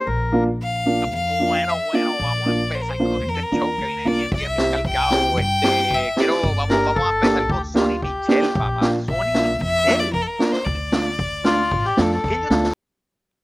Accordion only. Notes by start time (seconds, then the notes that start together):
0.06 A#4
6.70 A#4
6.96 A4
7.50 G4
7.77 F4
8.03 G4
11.45 F4
11.86 G4
11.99 A4
12.13 A4